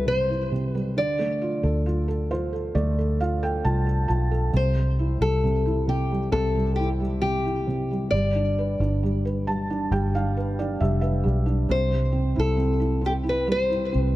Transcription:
Already playing: C2 C3 G3 E4
0.06 C3 C5
0.29 E4
0.51 C3
0.70 B4
0.75 G3
0.97 D2 D3 D5
1.19 A3
1.42 F4
1.63 D2 A4
1.86 F4
2.08 A4
2.31 F4 C5
2.53 A4
2.75 D2 A3 D5
2.98 A4
3.20 F4 F5
3.43 A4 G5
3.64 C2 F4 A5
3.86 A4
4.08 B1 F4 A5
4.31 A4
4.53 C2 C3 C5
4.75 G3
4.99 E4
5.20 C2 G3 A4
5.44 C3
5.66 E4
5.87 C3 G4
6.11 G3
6.32 C2 C3 A4
6.55 G3
6.76 E4 G4
7.00 G3
7.22 C3 G4
7.45 E4
7.67 C3
7.91 G3
8.11 G1 G3 D5
8.35 D4
8.59 B4
8.80 G1 D4
9.03 G3
9.25 B4
9.47 G3 A5
9.70 D4
9.91 G1 G3 G5
10.14 D4 F5
10.37 B4
10.59 D4 D5
10.80 F1 G3 E5
11.01 B4 E5
11.24 B1 G3
11.46 D4
11.69 C2 C3 C5
11.90 G3
12.12 C4
12.36 C2 E4 A4
12.56 C4
12.80 E4
13.01 C4
13.06 G4
13.23 E4
13.29 B4
13.47 G3
13.52 C5
13.70 E4
13.92 C2 C4
14.00 B4

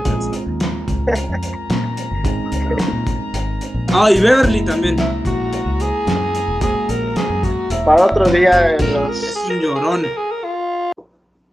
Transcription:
Already playing: G#4
0.05 A#1 G#3 C4 C#4 F4 A#4 G#5 A#5, kick, closed hi-hat
0.33 closed hi-hat
0.46 D#2
0.60 snare, closed hi-hat
0.88 C#2, kick, closed hi-hat
1.15 closed hi-hat
1.29 F2
1.43 closed hi-hat
1.70 A#2, snare, closed hi-hat
1.97 closed hi-hat
2.11 G#1
2.24 G#3 C4 C#4 D#4, kick, closed hi-hat
2.52 C#2, closed hi-hat
2.79 muted fingered electric bass stroke, snare, closed hi-hat
2.93 A#2
3.07 kick, closed hi-hat
3.33 G#1, closed hi-hat
3.61 closed hi-hat
3.74 A#1
3.88 F5, snare, closed hi-hat
4.15 A#1 D#5, closed hi-hat
4.42 F#1 G#3 A#3 C#4 E4 E5 F#5 A#5, kick, closed hi-hat
4.70 closed hi-hat
4.84 C2
4.98 E4, snare, closed hi-hat
5.25 A#1 F#4, kick, closed hi-hat
5.53 closed hi-hat
5.66 C#2
5.80 G#4, closed hi-hat
6.07 F#2, snare, closed hi-hat
6.35 closed hi-hat
6.48 E1
6.61 G#3 A#3 C#4 F#4 G#4, kick, closed hi-hat
6.89 A#1 A#4, closed hi-hat
7.16 G#4, muted fingered electric bass stroke, snare, closed hi-hat
7.29 F#2
7.43 F#4, kick, closed hi-hat
7.70 E1 E4, closed hi-hat
7.98 E4, closed hi-hat
8.12 F#1
8.25 F#4, snare, closed hi-hat
8.52 F#1 F#4, closed hi-hat
8.79 A#1 G#3 C4 C#4 F4 A#4 G#5 A#5, kick, closed hi-hat, crash
8.95 G#4
9.09 A#4
9.22 A#4
9.35 G#4
9.49 A#4
9.62 A#4
9.75 G#4
9.89 A#4
10.03 A#4
10.17 G#4
10.31 A#4
10.44 F4

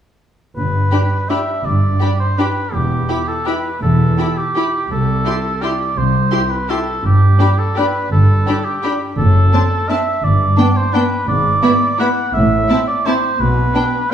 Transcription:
0.56 G1 G2 B4
0.92 D4 G4 B5
1.30 D4 G4 E5 B5
1.65 G1 G2 D5
2.01 D4 G4 B5
2.20 C5
2.38 D4 G4 B4 B5
2.73 E1 E2 G4
3.09 E4 G4 B5
3.28 A4
3.46 E4 G4 B4 B5
3.82 E1 E2 A4
4.18 E4 G4 B5
4.38 G4
4.55 E4 G4 B5
4.91 C2 A4
5.25 E4 G4 C6
5.62 E4 G4 D5 C6
5.96 C2 C5
6.31 E4 G4 C6
6.51 B4
6.69 E4 G4 A4 C6
7.04 G1 G2 G4
7.39 D4 G4 B5
7.59 A4
7.76 D4 G4 B4 B5
8.11 G1 G2 A4
8.47 D4 G4 B5
8.65 G4
8.84 D4 G4 B5
9.18 F#1 F#2 A4
9.53 C4 D4 A5
9.89 C4 D4 E5 A5
10.23 G1 G2 D5
10.57 B3 D4 G5
10.77 C5
10.93 B3 D4 B4 G5
11.28 G#1 G#2 D5
11.62 B3 E4 B5
11.99 B3 E4 F#5 B5
12.34 A1 A2 E5
12.69 C4 E4 A5
12.88 D5
13.06 C4 E4 C5 A5
13.40 B1 B2 B4
13.75 B3 D4 G5

